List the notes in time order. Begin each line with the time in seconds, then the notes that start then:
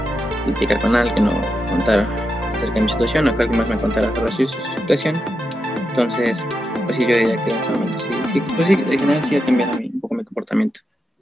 Already playing: G1 A#2 D3 G3 D4 G4 A#4 D5 A#5
0.06 C5
0.19 G4, shaker
0.31 A#1 F3 F4 A4, shaker
0.44 shaker
0.56 C5
0.68 A5, shaker
0.80 C5, shaker
0.93 shaker
1.05 A4
1.18 A5, shaker
1.30 A5, shaker
1.43 C5, shaker
1.67 A5, shaker
1.80 C5, shaker
1.92 A4, shaker
2.17 A4, shaker
2.29 A5, shaker
2.41 C5, shaker
2.54 G4
2.66 shaker
2.79 C5, shaker
2.91 E5, shaker
3.04 C5
3.16 A4, shaker
3.28 A4, swell, shaker
3.41 A5, shaker
3.53 G4
3.66 E5, shaker
3.78 shaker
3.90 E5, shaker
4.03 C5
4.15 G4, shaker
4.28 C3 E3 A3 E4 A4, kick, mid tom, riser, shaker
4.40 shaker
4.52 C5, closed hi-hat
4.59 A4
4.65 A5, shaker
4.77 C5, kick, mid tom, shaker
4.90 shaker
5.02 A4 C5, closed hi-hat
5.14 A5, shaker
5.27 A5, kick, mid tom, shaker
5.39 C5, shaker
5.51 A5, closed hi-hat
5.64 A5, shaker
5.76 C5, kick, mid tom, shaker
5.89 A4, shaker
6.01 closed hi-hat
6.14 A4, shaker
6.26 A5, kick, mid tom, shaker
6.38 C5, closed hi-hat, shaker
6.51 G4, closed hi-hat
6.63 shaker
6.75 C5, kick, mid tom, shaker
6.88 E5, shaker
7.00 C5, closed hi-hat
7.12 A4, shaker
7.25 A4, kick, mid tom, shaker
7.38 A5, shaker
7.50 G4, closed hi-hat
7.62 E5, shaker
7.75 kick, mid tom, shaker
7.87 E5, shaker
7.99 C5, closed hi-hat
8.12 G4, shaker
8.24 D#3 G3 D#4 G4 A4, kick, mid tom, shaker
8.37 shaker
8.49 C5, closed hi-hat, mid tom
8.62 A5, shaker
8.74 G4 C5, kick, mid tom, shaker
8.87 G5, shaker
8.99 A4, closed hi-hat, mid tom
9.11 A5, shaker
9.23 A5, kick, mid tom, shaker
9.36 C5, shaker
9.48 closed hi-hat, mid tom
9.61 A5, shaker
9.73 C5, kick, mid tom, shaker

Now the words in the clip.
platicar con alguien o contar acerca de mi situación o que alguien más me contara sobre su, situación. Entonces, pues sí, yo diría que en ese momento sí, sí, pues sí, en general sí ha cambiado mi, un poco mi comportamiento.